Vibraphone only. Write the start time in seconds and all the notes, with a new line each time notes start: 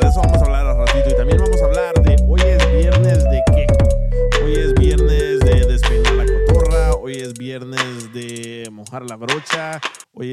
0.02 F#5
0.24 E5
0.67 D5
0.88 C#5
1.10 B4
1.31 A4
1.53 C#5
1.74 B4
1.96 D5
2.39 C#5
2.61 B4
2.82 C#5
3.26 E5
3.47 D5
3.69 C#5
4.12 B4
4.34 A4
4.55 G4
4.77 F#4
4.98 A4
5.20 G4
5.41 B4
5.84 A4
6.06 G4
6.28 A4
6.49 B4